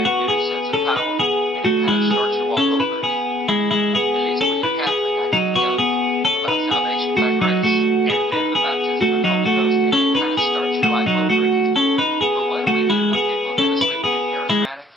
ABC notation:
X:1
M:4/4
L:1/8
Q:1/4=131
K:Bmix
V:1 name="Clean electric guitar"
[B,F] [B,G]2 [CA] [DB] [B,G]2 [A,F] | [G,E] [B,G]2 [CA] [EB] [B,G]2 [G,E] | [G,E] [B,G]2 [CA] [EB] [B,G]2 [F,D] | [B,F] [B,G]2 [CA] [DB] [B,G]2 [A,F] |
[F,D] [A,F]2 [B,G] [DB] [B,G]2 [A,F] | [F,D] [A,F]2 [CA] [DB] [B,G]2 [A,F] | [F,D] [A,F]2 [CA] [DB] [B,G]2 [A,F] | [G,E] [B,G]2 [CA] [EB] [B,G]2 [G,E] |]